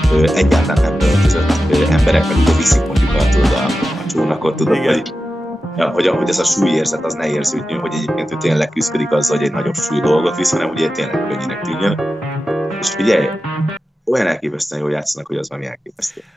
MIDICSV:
0, 0, Header, 1, 6, 480
1, 0, Start_track
1, 0, Key_signature, -4, "minor"
1, 0, Tempo, 487805
1, 33, Time_signature, 4, 2, 24, 8
1, 13551, End_track
2, 0, Start_track
2, 0, Title_t, "Grand piano"
2, 0, Program_c, 0, 0
2, 273, Note_on_c, 0, 67, 66
2, 273, Note_on_c, 0, 73, 86
2, 274, Note_on_c, 0, 65, 75
2, 274, Note_on_c, 0, 70, 70
2, 374, Note_off_c, 0, 67, 0
2, 374, Note_off_c, 0, 73, 0
2, 375, Note_off_c, 0, 65, 0
2, 375, Note_off_c, 0, 70, 0
2, 754, Note_on_c, 0, 65, 78
2, 754, Note_on_c, 0, 67, 72
2, 755, Note_on_c, 0, 70, 75
2, 755, Note_on_c, 0, 73, 88
2, 914, Note_off_c, 0, 65, 0
2, 914, Note_off_c, 0, 67, 0
2, 915, Note_off_c, 0, 70, 0
2, 915, Note_off_c, 0, 73, 0
2, 2669, Note_on_c, 0, 67, 77
2, 2669, Note_on_c, 0, 70, 79
2, 2670, Note_on_c, 0, 65, 82
2, 2670, Note_on_c, 0, 73, 89
2, 2772, Note_off_c, 0, 67, 0
2, 2772, Note_off_c, 0, 70, 0
2, 2772, Note_off_c, 0, 73, 0
2, 2773, Note_off_c, 0, 65, 0
2, 4109, Note_on_c, 0, 53, 67
2, 4109, Note_on_c, 0, 63, 63
2, 4109, Note_on_c, 0, 67, 61
2, 4109, Note_on_c, 0, 68, 65
2, 4110, Note_on_c, 0, 72, 81
2, 4212, Note_off_c, 0, 53, 0
2, 4212, Note_off_c, 0, 63, 0
2, 4212, Note_off_c, 0, 67, 0
2, 4212, Note_off_c, 0, 68, 0
2, 4212, Note_off_c, 0, 72, 0
2, 4589, Note_on_c, 0, 63, 68
2, 4591, Note_on_c, 0, 67, 66
2, 4591, Note_on_c, 0, 68, 66
2, 4591, Note_on_c, 0, 72, 82
2, 4592, Note_on_c, 0, 53, 72
2, 4752, Note_off_c, 0, 63, 0
2, 4753, Note_off_c, 0, 53, 0
2, 4753, Note_off_c, 0, 67, 0
2, 4753, Note_off_c, 0, 68, 0
2, 4753, Note_off_c, 0, 72, 0
2, 6030, Note_on_c, 0, 53, 77
2, 6030, Note_on_c, 0, 72, 86
2, 6031, Note_on_c, 0, 67, 68
2, 6032, Note_on_c, 0, 63, 70
2, 6032, Note_on_c, 0, 68, 69
2, 6133, Note_off_c, 0, 53, 0
2, 6133, Note_off_c, 0, 67, 0
2, 6133, Note_off_c, 0, 68, 0
2, 6133, Note_off_c, 0, 72, 0
2, 6134, Note_off_c, 0, 63, 0
2, 6510, Note_on_c, 0, 67, 69
2, 6511, Note_on_c, 0, 53, 81
2, 6511, Note_on_c, 0, 72, 85
2, 6512, Note_on_c, 0, 63, 69
2, 6513, Note_on_c, 0, 68, 72
2, 6613, Note_off_c, 0, 53, 0
2, 6613, Note_off_c, 0, 67, 0
2, 6613, Note_off_c, 0, 72, 0
2, 6614, Note_off_c, 0, 63, 0
2, 6614, Note_off_c, 0, 68, 0
2, 7950, Note_on_c, 0, 53, 71
2, 7951, Note_on_c, 0, 63, 64
2, 7951, Note_on_c, 0, 67, 63
2, 7951, Note_on_c, 0, 68, 66
2, 7951, Note_on_c, 0, 72, 81
2, 8053, Note_off_c, 0, 53, 0
2, 8053, Note_off_c, 0, 63, 0
2, 8053, Note_off_c, 0, 67, 0
2, 8053, Note_off_c, 0, 68, 0
2, 8053, Note_off_c, 0, 72, 0
2, 9873, Note_on_c, 0, 63, 70
2, 9873, Note_on_c, 0, 72, 86
2, 9874, Note_on_c, 0, 53, 76
2, 9874, Note_on_c, 0, 67, 69
2, 9874, Note_on_c, 0, 68, 71
2, 9974, Note_off_c, 0, 53, 0
2, 9974, Note_off_c, 0, 63, 0
2, 9974, Note_off_c, 0, 72, 0
2, 9975, Note_off_c, 0, 67, 0
2, 9975, Note_off_c, 0, 68, 0
2, 10355, Note_on_c, 0, 53, 78
2, 10356, Note_on_c, 0, 63, 72
2, 10356, Note_on_c, 0, 68, 70
2, 10356, Note_on_c, 0, 72, 86
2, 10357, Note_on_c, 0, 67, 71
2, 10455, Note_off_c, 0, 53, 0
2, 10455, Note_off_c, 0, 68, 0
2, 10455, Note_off_c, 0, 72, 0
2, 10456, Note_off_c, 0, 63, 0
2, 10456, Note_off_c, 0, 67, 0
2, 10954, Note_on_c, 0, 67, 75
2, 10955, Note_on_c, 0, 53, 82
2, 10955, Note_on_c, 0, 63, 72
2, 10956, Note_on_c, 0, 68, 71
2, 10956, Note_on_c, 0, 75, 91
2, 11053, Note_off_c, 0, 67, 0
2, 11054, Note_off_c, 0, 53, 0
2, 11054, Note_off_c, 0, 63, 0
2, 11054, Note_off_c, 0, 68, 0
2, 11054, Note_off_c, 0, 75, 0
2, 11792, Note_on_c, 0, 73, 80
2, 11793, Note_on_c, 0, 51, 67
2, 11793, Note_on_c, 0, 67, 66
2, 11794, Note_on_c, 0, 65, 64
2, 11794, Note_on_c, 0, 70, 65
2, 11894, Note_off_c, 0, 51, 0
2, 11894, Note_off_c, 0, 67, 0
2, 11894, Note_off_c, 0, 73, 0
2, 11895, Note_off_c, 0, 65, 0
2, 11895, Note_off_c, 0, 70, 0
2, 12270, Note_on_c, 0, 67, 70
2, 12270, Note_on_c, 0, 70, 64
2, 12271, Note_on_c, 0, 51, 71
2, 12271, Note_on_c, 0, 65, 65
2, 12271, Note_on_c, 0, 73, 81
2, 12432, Note_off_c, 0, 70, 0
2, 12433, Note_off_c, 0, 51, 0
2, 12433, Note_off_c, 0, 65, 0
2, 12433, Note_off_c, 0, 67, 0
2, 12433, Note_off_c, 0, 73, 0
2, 13551, End_track
3, 0, Start_track
3, 0, Title_t, "Ambient pad"
3, 0, Program_c, 1, 92
3, 0, Note_on_c, 1, 55, 83
3, 0, Note_on_c, 1, 61, 80
3, 0, Note_on_c, 1, 63, 75
3, 0, Note_on_c, 1, 70, 95
3, 3835, Note_off_c, 1, 63, 0
3, 3836, Note_off_c, 1, 61, 0
3, 3836, Note_off_c, 1, 70, 0
3, 3837, Note_off_c, 1, 55, 0
3, 3870, Note_on_c, 1, 56, 80
3, 3870, Note_on_c, 1, 72, 91
3, 3874, Note_on_c, 1, 63, 74
3, 3874, Note_on_c, 1, 65, 73
3, 7674, Note_off_c, 1, 72, 0
3, 7719, Note_on_c, 1, 70, 89
3, 11512, Note_off_c, 1, 56, 0
3, 11515, Note_off_c, 1, 65, 0
3, 11518, Note_off_c, 1, 70, 0
3, 11557, Note_on_c, 1, 58, 84
3, 11557, Note_on_c, 1, 67, 76
3, 11558, Note_on_c, 1, 73, 92
3, 13551, Note_off_c, 1, 58, 0
3, 13551, Note_off_c, 1, 63, 0
3, 13551, Note_off_c, 1, 67, 0
3, 13551, Note_off_c, 1, 73, 0
3, 13551, End_track
4, 0, Start_track
4, 0, Title_t, "Distorted electric guitar"
4, 0, Program_c, 2, 30
4, 35, Note_on_c, 2, 51, 80
4, 139, Note_off_c, 2, 51, 0
4, 511, Note_on_c, 2, 49, 85
4, 618, Note_off_c, 2, 49, 0
4, 993, Note_on_c, 2, 55, 106
4, 1099, Note_off_c, 2, 55, 0
4, 1114, Note_on_c, 2, 55, 76
4, 1582, Note_off_c, 2, 55, 0
4, 1711, Note_on_c, 2, 51, 102
4, 1817, Note_off_c, 2, 51, 0
4, 1949, Note_on_c, 2, 55, 100
4, 2057, Note_off_c, 2, 55, 0
4, 2073, Note_on_c, 2, 55, 75
4, 2302, Note_off_c, 2, 55, 0
4, 2311, Note_on_c, 2, 51, 78
4, 2416, Note_off_c, 2, 51, 0
4, 2430, Note_on_c, 2, 51, 86
4, 2537, Note_off_c, 2, 51, 0
4, 2552, Note_on_c, 2, 58, 76
4, 2657, Note_off_c, 2, 58, 0
4, 2909, Note_on_c, 2, 55, 107
4, 3016, Note_off_c, 2, 55, 0
4, 3033, Note_on_c, 2, 58, 80
4, 3141, Note_off_c, 2, 58, 0
4, 3150, Note_on_c, 2, 55, 105
4, 3377, Note_off_c, 2, 55, 0
4, 3389, Note_on_c, 2, 55, 84
4, 3506, Note_off_c, 2, 55, 0
4, 3511, Note_on_c, 2, 58, 105
4, 3575, Note_off_c, 2, 58, 0
4, 3633, Note_on_c, 2, 55, 72
4, 3749, Note_off_c, 2, 55, 0
4, 3750, Note_on_c, 2, 51, 80
4, 3859, Note_off_c, 2, 51, 0
4, 3870, Note_on_c, 2, 53, 76
4, 3977, Note_off_c, 2, 53, 0
4, 4350, Note_on_c, 2, 51, 77
4, 4457, Note_off_c, 2, 51, 0
4, 4832, Note_on_c, 2, 58, 98
4, 4938, Note_off_c, 2, 58, 0
4, 4954, Note_on_c, 2, 58, 71
4, 5422, Note_off_c, 2, 58, 0
4, 5549, Note_on_c, 2, 53, 91
4, 5657, Note_off_c, 2, 53, 0
4, 5790, Note_on_c, 2, 58, 93
4, 5897, Note_off_c, 2, 58, 0
4, 5912, Note_on_c, 2, 58, 75
4, 6141, Note_off_c, 2, 58, 0
4, 6153, Note_on_c, 2, 53, 69
4, 6257, Note_off_c, 2, 53, 0
4, 6269, Note_on_c, 2, 53, 82
4, 6377, Note_off_c, 2, 53, 0
4, 6390, Note_on_c, 2, 60, 71
4, 6495, Note_off_c, 2, 60, 0
4, 6747, Note_on_c, 2, 58, 99
4, 6855, Note_off_c, 2, 58, 0
4, 6870, Note_on_c, 2, 60, 69
4, 6979, Note_off_c, 2, 60, 0
4, 6988, Note_on_c, 2, 58, 91
4, 7219, Note_off_c, 2, 58, 0
4, 7230, Note_on_c, 2, 56, 76
4, 7347, Note_off_c, 2, 56, 0
4, 7349, Note_on_c, 2, 60, 100
4, 7414, Note_off_c, 2, 60, 0
4, 7471, Note_on_c, 2, 56, 74
4, 7587, Note_off_c, 2, 56, 0
4, 7590, Note_on_c, 2, 53, 75
4, 7700, Note_off_c, 2, 53, 0
4, 7711, Note_on_c, 2, 53, 77
4, 7817, Note_off_c, 2, 53, 0
4, 8193, Note_on_c, 2, 51, 82
4, 8298, Note_off_c, 2, 51, 0
4, 8670, Note_on_c, 2, 58, 95
4, 8777, Note_off_c, 2, 58, 0
4, 8794, Note_on_c, 2, 58, 70
4, 9262, Note_off_c, 2, 58, 0
4, 9392, Note_on_c, 2, 53, 96
4, 9498, Note_off_c, 2, 53, 0
4, 9631, Note_on_c, 2, 58, 96
4, 9737, Note_off_c, 2, 58, 0
4, 9752, Note_on_c, 2, 58, 73
4, 9981, Note_off_c, 2, 58, 0
4, 9994, Note_on_c, 2, 53, 69
4, 10098, Note_off_c, 2, 53, 0
4, 10111, Note_on_c, 2, 53, 77
4, 10217, Note_off_c, 2, 53, 0
4, 10232, Note_on_c, 2, 60, 75
4, 10337, Note_off_c, 2, 60, 0
4, 10590, Note_on_c, 2, 58, 100
4, 10697, Note_off_c, 2, 58, 0
4, 10714, Note_on_c, 2, 60, 70
4, 10822, Note_off_c, 2, 60, 0
4, 10829, Note_on_c, 2, 58, 93
4, 11059, Note_off_c, 2, 58, 0
4, 11071, Note_on_c, 2, 56, 77
4, 11187, Note_off_c, 2, 56, 0
4, 11192, Note_on_c, 2, 60, 99
4, 11255, Note_off_c, 2, 60, 0
4, 11313, Note_on_c, 2, 56, 71
4, 11429, Note_off_c, 2, 56, 0
4, 11433, Note_on_c, 2, 53, 70
4, 11541, Note_off_c, 2, 53, 0
4, 11550, Note_on_c, 2, 51, 77
4, 11657, Note_off_c, 2, 51, 0
4, 12031, Note_on_c, 2, 49, 81
4, 12137, Note_off_c, 2, 49, 0
4, 12509, Note_on_c, 2, 55, 98
4, 12616, Note_off_c, 2, 55, 0
4, 12632, Note_on_c, 2, 55, 72
4, 13102, Note_off_c, 2, 55, 0
4, 13230, Note_on_c, 2, 51, 100
4, 13337, Note_off_c, 2, 51, 0
4, 13472, Note_on_c, 2, 55, 96
4, 13551, Note_off_c, 2, 55, 0
4, 13551, End_track
5, 0, Start_track
5, 0, Title_t, "Detuned saw bass"
5, 0, Program_c, 3, 39
5, 37, Note_on_c, 3, 39, 42
5, 132, Note_off_c, 3, 39, 0
5, 155, Note_on_c, 3, 39, 96
5, 237, Note_off_c, 3, 39, 0
5, 400, Note_on_c, 3, 37, 84
5, 479, Note_off_c, 3, 37, 0
5, 515, Note_on_c, 3, 39, 97
5, 598, Note_off_c, 3, 39, 0
5, 991, Note_on_c, 3, 34, 96
5, 1076, Note_off_c, 3, 34, 0
5, 1112, Note_on_c, 3, 43, 105
5, 1278, Note_off_c, 3, 43, 0
5, 1351, Note_on_c, 3, 39, 87
5, 1653, Note_off_c, 3, 39, 0
5, 1710, Note_on_c, 3, 39, 83
5, 2013, Note_off_c, 3, 39, 0
5, 2070, Note_on_c, 3, 39, 104
5, 2154, Note_off_c, 3, 39, 0
5, 2314, Note_on_c, 3, 37, 87
5, 2396, Note_off_c, 3, 37, 0
5, 2430, Note_on_c, 3, 39, 99
5, 2515, Note_off_c, 3, 39, 0
5, 3033, Note_on_c, 3, 27, 83
5, 3116, Note_off_c, 3, 27, 0
5, 3151, Note_on_c, 3, 34, 103
5, 3453, Note_off_c, 3, 34, 0
5, 13551, End_track
6, 0, Start_track
6, 0, Title_t, "Drums"
6, 35, Note_on_c, 9, 42, 77
6, 37, Note_on_c, 9, 36, 113
6, 133, Note_off_c, 9, 42, 0
6, 135, Note_off_c, 9, 36, 0
6, 270, Note_on_c, 9, 42, 61
6, 369, Note_off_c, 9, 42, 0
6, 510, Note_on_c, 9, 38, 105
6, 514, Note_on_c, 9, 39, 95
6, 514, Note_on_c, 9, 42, 82
6, 609, Note_off_c, 9, 38, 0
6, 612, Note_off_c, 9, 39, 0
6, 612, Note_off_c, 9, 42, 0
6, 633, Note_on_c, 9, 42, 47
6, 731, Note_off_c, 9, 42, 0
6, 752, Note_on_c, 9, 42, 65
6, 755, Note_on_c, 9, 36, 103
6, 850, Note_off_c, 9, 42, 0
6, 853, Note_off_c, 9, 36, 0
6, 989, Note_on_c, 9, 46, 79
6, 1088, Note_off_c, 9, 46, 0
6, 1228, Note_on_c, 9, 36, 88
6, 1229, Note_on_c, 9, 42, 69
6, 1327, Note_off_c, 9, 36, 0
6, 1328, Note_off_c, 9, 42, 0
6, 1473, Note_on_c, 9, 38, 125
6, 1474, Note_on_c, 9, 39, 100
6, 1474, Note_on_c, 9, 42, 87
6, 1571, Note_off_c, 9, 38, 0
6, 1572, Note_off_c, 9, 42, 0
6, 1573, Note_off_c, 9, 39, 0
6, 1701, Note_on_c, 9, 38, 103
6, 1713, Note_on_c, 9, 42, 82
6, 1800, Note_off_c, 9, 38, 0
6, 1812, Note_off_c, 9, 42, 0
6, 1826, Note_on_c, 9, 42, 38
6, 1924, Note_off_c, 9, 42, 0
6, 1952, Note_on_c, 9, 36, 85
6, 1957, Note_on_c, 9, 42, 64
6, 2051, Note_off_c, 9, 36, 0
6, 2055, Note_off_c, 9, 42, 0
6, 2197, Note_on_c, 9, 46, 72
6, 2295, Note_off_c, 9, 46, 0
6, 2430, Note_on_c, 9, 42, 92
6, 2433, Note_on_c, 9, 39, 95
6, 2436, Note_on_c, 9, 38, 125
6, 2529, Note_off_c, 9, 42, 0
6, 2531, Note_off_c, 9, 39, 0
6, 2535, Note_off_c, 9, 38, 0
6, 2665, Note_on_c, 9, 42, 75
6, 2668, Note_on_c, 9, 36, 89
6, 2763, Note_off_c, 9, 42, 0
6, 2767, Note_off_c, 9, 36, 0
6, 2913, Note_on_c, 9, 42, 79
6, 2917, Note_on_c, 9, 36, 108
6, 3012, Note_off_c, 9, 42, 0
6, 3016, Note_off_c, 9, 36, 0
6, 3150, Note_on_c, 9, 42, 54
6, 3248, Note_off_c, 9, 42, 0
6, 3388, Note_on_c, 9, 38, 102
6, 3392, Note_on_c, 9, 39, 102
6, 3395, Note_on_c, 9, 42, 77
6, 3486, Note_off_c, 9, 38, 0
6, 3491, Note_off_c, 9, 39, 0
6, 3494, Note_off_c, 9, 42, 0
6, 3510, Note_on_c, 9, 42, 40
6, 3608, Note_off_c, 9, 42, 0
6, 3632, Note_on_c, 9, 38, 52
6, 3632, Note_on_c, 9, 42, 71
6, 3730, Note_off_c, 9, 38, 0
6, 3731, Note_off_c, 9, 42, 0
6, 3760, Note_on_c, 9, 38, 61
6, 3858, Note_off_c, 9, 38, 0
6, 13551, End_track
0, 0, End_of_file